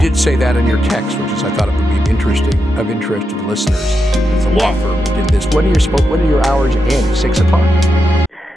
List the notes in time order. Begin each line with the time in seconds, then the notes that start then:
Already playing: C#3 G#3 A#3 C#4 D#4 F4 A#4
0.00 C#2
0.66 G#3 C#4 D#4 F4 C#5
0.91 clap
1.59 C#2, kick
2.06 C#2, kick
2.28 G#3 C#4 D#4 F4 G#4
2.52 C#2, kick
3.67 G#1 F#3 G#3 C4 F#4 D#5, kick, closed hi-hat, crash
4.13 F#3 A#3 C4 D#4 F4 C5, closed hi-hat
4.60 clap, closed hi-hat
5.06 closed hi-hat
5.29 G#1, kick
5.52 D#4 A#4, closed hi-hat
5.75 G#1, kick
5.97 G#1 D#4 C5, kick, closed hi-hat
6.44 clap, closed hi-hat
6.90 open hi-hat
7.29 C5
7.36 D#2 D#3 F#3 G#3 C#4 F4 G#4 C#5, closed hi-hat
7.82 closed hi-hat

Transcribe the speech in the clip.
did say that in your text, which is I thought it would be of interesting of interest to the listeners. That it's a law firm that did this. When are your when do your hours end? Six o'clock.